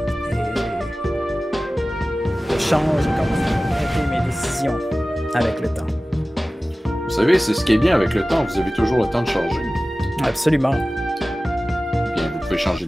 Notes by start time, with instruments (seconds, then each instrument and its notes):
Already playing: synth keys D4 F4 A#4
0.08 analog synth bass A#1, analog synth lead D5, kick, closed hi-hat
0.32 analog synth bass A#2, analog synth lead F5, kick, closed hi-hat
0.44 closed hi-hat
0.56 analog synth bass A#1, snare
0.80 analog synth bass A#1, analog synth lead D5, closed hi-hat
0.92 closed hi-hat
1.04 analog synth bass G1, synth keys F4 G4 A#4, kick, closed hi-hat
1.29 analog synth bass G1, closed hi-hat
1.41 closed hi-hat
1.53 analog synth bass G1, analog synth lead C5, snare
1.77 analog synth bass G1, analog synth lead A#4, kick, closed hi-hat
1.89 analog synth bass G1, closed hi-hat
2.01 analog synth bass G1, kick, closed hi-hat
2.25 analog synth bass G2, kick, closed hi-hat
2.37 closed hi-hat
2.49 analog synth bass G1, synth keys F4 G4 A#4, snare
2.74 analog synth bass G1, closed hi-hat
2.86 closed hi-hat
2.98 analog synth bass A#1, synth keys D4 F4 A#4, analog synth lead G5, kick, closed hi-hat
3.22 analog synth bass A#1, closed hi-hat
3.34 closed hi-hat
3.46 analog synth bass A#1, snare
3.70 analog synth bass A#1, analog synth lead F5, kick, closed hi-hat
3.82 analog synth bass A#1, closed hi-hat
3.94 analog synth bass A#1, kick, closed hi-hat
4.19 analog synth bass A#2, kick, closed hi-hat
4.31 closed hi-hat
4.43 analog synth bass A#1, snare
4.67 analog synth bass A#1, synth keys D4 F4 A#4, analog synth lead D5, closed hi-hat
4.79 closed hi-hat
4.91 analog synth bass D#2, synth keys D#4 G4 A#4, analog synth lead D#5, kick, closed hi-hat
5.16 analog synth bass D#2, closed hi-hat
5.28 closed hi-hat
5.40 analog synth bass D#2, snare
5.64 analog synth bass D#2, kick, closed hi-hat
5.76 analog synth bass D#2, closed hi-hat
5.88 analog synth bass D#2, kick, closed hi-hat
6.12 analog synth bass D#3, kick, closed hi-hat
6.24 closed hi-hat
6.36 analog synth bass D#2, snare
6.61 analog synth bass D#2, closed hi-hat
6.73 closed hi-hat
6.85 analog synth bass A#1, synth keys D4 F4 A#4, analog synth lead A#4, kick, closed hi-hat
7.09 analog synth bass A#1, closed hi-hat
7.22 closed hi-hat
7.33 analog synth bass A#1, snare
7.58 analog synth bass A#1, analog synth lead D5, kick, closed hi-hat
7.70 analog synth bass A#1, closed hi-hat
7.82 analog synth bass A#1, analog synth lead D5, kick, closed hi-hat
8.06 analog synth bass A#2, analog synth lead F5, kick, closed hi-hat
8.18 closed hi-hat
8.30 analog synth bass A#1, snare
8.54 analog synth bass A#1, analog synth lead G5, closed hi-hat
8.66 closed hi-hat
8.79 analog synth bass G1, synth keys F4 G4 A#4, kick, closed hi-hat
9.03 analog synth bass G1, closed hi-hat
9.15 closed hi-hat
9.27 analog synth bass G1, analog synth lead G5, snare
9.51 analog synth bass G1, analog synth lead A#5, kick, closed hi-hat
9.63 analog synth bass G1, closed hi-hat
9.75 analog synth bass G1, kick, closed hi-hat
10.00 analog synth bass G2, kick, closed hi-hat
10.12 closed hi-hat
10.23 analog synth bass G1, snare
10.48 analog synth bass G1, closed hi-hat
10.60 closed hi-hat
10.72 analog synth bass A#1, synth keys D4 F4 A#4, analog synth lead G5, kick, closed hi-hat
10.96 analog synth bass A#1, closed hi-hat
11.09 closed hi-hat
11.21 analog synth bass A#1, snare
11.45 analog synth bass A#1, analog synth lead F5, kick, closed hi-hat
11.57 analog synth bass A#1, closed hi-hat
11.69 analog synth bass A#1, kick, closed hi-hat
11.93 analog synth bass A#2, synth keys D4 F4 A#4, kick, closed hi-hat
12.05 closed hi-hat
12.17 analog synth bass A#1, snare
12.41 analog synth bass A#1, analog synth lead D5, closed hi-hat
12.53 closed hi-hat
12.66 analog synth lead D#5, kick, crash